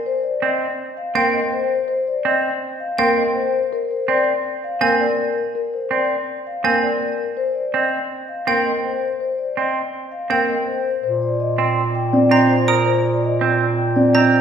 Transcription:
0.06 0.30 C5 medium
0.23 0.48 D5 soft
0.42 0.66 C4 soft
0.42 0.66 D#5 soft
0.97 1.21 F5 soft
1.15 1.39 A#3 medium
1.15 1.39 C4 medium
1.15 1.39 G5 medium
1.33 1.58 D#5 medium
1.52 1.76 C5 medium
1.88 2.12 C5 medium
2.07 2.31 D5 soft
2.25 2.49 C4 medium
2.25 2.49 D#5 medium
2.80 3.04 F5 medium
2.98 3.22 A#3 medium
2.98 3.22 C4 medium
2.98 3.22 G5 medium
3.17 3.41 D#5 soft
3.35 3.59 C5 medium
3.73 3.96 A#4 medium
3.91 4.14 C5 medium
4.08 4.32 C4 medium
4.08 4.32 D5 medium
4.64 4.87 F5 medium
4.81 5.05 A#3 medium
4.81 5.05 C4 medium
4.81 5.05 G#5 medium
5.00 5.24 D5 medium
5.19 5.42 A#4 soft
5.55 5.79 A#4 medium
5.74 5.97 C5 soft
5.91 6.15 C4 soft
5.91 6.15 D5 soft
6.47 6.70 F5 soft
6.64 6.88 A#3 medium
6.64 6.88 C4 medium
6.64 6.88 G#5 medium
6.83 7.06 D5 medium
7.01 7.25 A#4 medium
7.37 7.61 C5 medium
7.55 7.79 D5 soft
7.74 7.98 C4 soft
7.74 7.98 D#5 soft
8.28 8.53 F5 soft
8.47 8.71 A#3 medium
8.47 8.71 C4 medium
8.47 8.71 G5 medium
8.66 8.89 D#5 soft
8.84 9.08 C5 soft
9.20 9.44 C5 medium
9.38 9.62 D5 soft
9.57 9.81 C4 soft
9.57 9.81 D#5 soft
10.12 10.36 F5 soft
10.30 10.54 A#3 soft
10.30 10.54 C4 medium
10.30 10.54 G5 medium
10.49 10.72 D#5 soft
10.67 10.91 C5 soft
11.03 14.40 A#2 medium
11.03 11.27 C5 medium
11.22 11.46 D5 soft
11.40 11.64 D#5 medium
11.58 11.82 C4 soft
11.95 12.19 G5 medium
12.13 12.37 C4 medium
12.13 12.37 D5 medium
12.31 12.55 C4 medium
12.31 12.55 D#5 soft
12.31 12.55 A#5 medium
12.49 12.73 C5 medium
12.68 12.92 A#4 soft
12.68 12.92 D#6 medium
12.86 13.10 C5 medium
13.05 13.28 D5 soft
13.23 13.47 D#5 medium
13.41 13.65 C4 soft
13.78 14.02 G5 medium
13.96 14.20 C4 medium
13.96 14.20 D5 medium
14.15 14.38 C4 medium
14.15 14.38 D#5 medium
14.15 14.38 A#5 medium
14.33 14.40 C5 medium

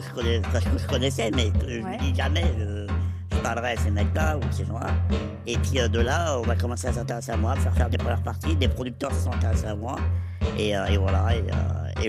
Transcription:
0.21 floor tom medium
0.43 floor tom medium
0.65 kick loud
0.65 floor tom medium
0.89 floor tom medium
0.89 mid tom medium
1.33 floor tom medium
1.55 kick loud
1.98 floor tom medium
2.21 floor tom medium
2.42 kick loud
2.42 floor tom medium
2.88 floor tom medium
3.31 kick loud
3.31 snare medium
3.31 floor tom medium
3.31 mid tom medium
3.76 floor tom medium
3.76 mid tom medium
3.98 floor tom medium
4.20 kick loud
4.20 floor tom medium
4.42 floor tom medium
4.42 mid tom medium
4.87 floor tom loud
5.10 kick loud
5.10 snare medium
5.53 floor tom medium
5.53 mid tom medium
5.76 floor tom medium
5.99 kick loud
5.99 floor tom medium
6.43 floor tom medium
6.87 kick loud
6.87 mid tom medium
7.32 floor tom medium
7.55 floor tom medium
7.76 kick loud
7.76 floor tom medium
7.99 floor tom medium
7.99 mid tom medium
8.43 floor tom medium
8.65 kick loud
9.09 floor tom medium
9.32 floor tom medium
9.53 kick loud
9.53 floor tom medium
9.97 floor tom medium
10.41 kick loud
10.41 snare medium
10.41 floor tom medium
10.41 mid tom medium
10.86 floor tom medium
10.86 mid tom medium
11.08 floor tom medium
11.29 kick loud
11.29 floor tom medium
11.52 floor tom medium
11.52 mid tom medium
11.96 floor tom medium

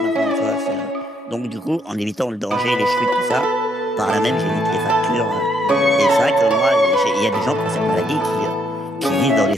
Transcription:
0.00 0.09 E4 medium
0.00 0.13 E4 medium
0.00 0.20 E5 medium
0.09 0.18 E4 soft
0.15 0.21 C#4 medium
0.15 0.96 C#4 medium
0.15 0.97 C#5 medium
0.23 0.30 C#4 soft
0.31 0.36 C#4 soft
0.37 0.44 C#4 soft
0.45 0.51 C#4 soft
0.52 0.59 C#4 soft
0.60 0.65 C#4 soft
0.66 0.71 C#4 soft
0.72 0.78 C#4 soft
0.79 0.88 C#4 soft
0.95 high woodblock soft
2.51 4.09 B2 medium
2.51 2.58 B4 medium
2.51 3.31 B4 medium
2.51 high woodblock medium
2.56 2.66 B4 soft
2.56 3.35 B5 medium
2.68 2.74 B4 medium
2.75 2.81 B4 soft
2.82 2.89 B4 medium
2.91 2.96 B4 soft
2.97 3.04 B4 medium
3.08 3.12 C#5 medium
3.12 3.30 B4 medium
3.30 3.43 A4 medium
3.30 3.42 A4 medium
3.30 3.39 A5 medium
3.38 3.49 B5 medium
3.43 4.05 A4 medium
3.43 3.54 A4 medium
3.48 4.11 A5 medium
3.53 3.60 B4 medium
3.60 3.66 B4 medium
3.65 4.11 A4 medium
4.06 5.68 A2 medium
4.06 4.86 A4 medium
4.10 5.71 A4 medium
4.10 5.33 A5 medium
4.10 high woodblock soft
4.29 5.90 E3 soft
4.49 6.10 A3 soft
4.69 6.30 B3 soft
4.89 6.51 E4 soft
4.89 5.66 A4 medium
5.32 5.71 B5 medium
5.69 7.33 C#3 medium
5.69 6.07 C#5 medium
5.69 5.75 E5 medium
5.69 6.13 C#6 loud
5.69 high woodblock medium
5.74 6.51 C#5 medium
6.09 6.48 A4 medium
6.09 6.53 A5 medium
6.51 6.83 C#5 medium
6.51 6.59 E5 medium
6.51 6.95 C#6 medium
6.51 low woodblock soft
6.58 6.96 C#5 medium
6.85 6.92 C#5 soft
6.93 7.32 B4 medium
6.93 7.37 B4 medium
6.93 7.33 B5 medium
7.32 9.54 A2 soft
7.32 7.41 A4 medium
7.32 8.64 A4 medium
7.32 8.59 A5 medium
7.32 high woodblock soft
7.42 7.49 A4 soft
7.52 9.26 E3 soft
7.52 7.57 A4 soft
7.58 7.64 A4 soft
7.66 7.72 A4 soft
7.73 9.46 A3 soft
7.73 7.80 A4 soft
7.81 7.88 A4 soft
7.89 7.96 A4 soft
7.97 9.54 B3 soft
7.97 8.04 A4 soft
8.05 8.11 A4 soft
8.12 8.20 A4 soft
8.20 9.54 E4 soft
8.20 8.29 A4 soft
8.20 high woodblock soft
8.20 low woodblock soft
8.31 8.37 A4 soft
8.39 8.44 A4 soft
8.45 8.53 A4 soft
8.98 9.06 E4 soft
9.02 9.54 C#3 medium
9.02 9.45 C#4 medium
9.02 9.12 C#4 medium
9.02 high woodblock medium
9.09 9.26 C#5 loud
9.13 9.19 C#4 soft
9.20 9.27 C#4 soft
9.30 9.36 C#4 soft
9.30 9.47 E5 medium
9.38 9.44 C#4 soft
9.45 9.51 C#4 soft
9.45 9.54 E4 medium

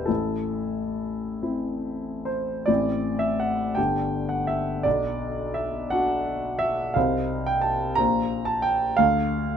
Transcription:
0.00 0.12 D4 soft
0.00 0.07 E4 soft
0.00 0.12 G4 soft
0.00 0.06 A4 soft
0.00 0.12 B4 soft
0.00 0.12 C5 medium
0.00 0.11 D5 medium
0.00 0.12 E5 medium
0.06 2.64 A1 soft
0.06 1.41 E4 soft
0.06 2.27 A4 medium
1.42 2.65 C4 soft
1.42 2.65 E4 soft
2.25 2.67 C5 medium
2.66 3.74 A1 soft
2.66 3.73 C4 soft
2.66 3.73 E4 soft
2.66 3.22 D5 medium
3.19 3.39 E5 medium
3.40 3.77 F#5 medium
3.75 4.83 G1 soft
3.75 4.81 D4 soft
3.75 4.81 G4 soft
3.75 4.30 G5 medium
4.29 4.48 F#5 medium
4.47 4.84 E5 medium
4.83 6.92 B1 soft
4.83 5.55 D5 medium
5.54 5.90 E5 medium
5.90 6.93 D4 soft
5.90 6.93 F#4 soft
5.90 6.60 F#5 medium
6.59 6.95 E5 medium
6.94 7.95 C2 medium
6.94 7.95 D#4 soft
6.94 7.95 C5 soft
6.94 7.46 F5 medium
7.46 7.64 G5 medium
7.61 7.97 A5 medium
7.95 8.96 A#1 medium
7.95 8.95 F4 soft
7.95 8.95 C5 soft
7.95 8.48 A#5 medium
8.45 8.64 A5 medium
8.62 8.97 G5 medium
8.97 9.56 D2 medium
8.97 9.56 F5 medium

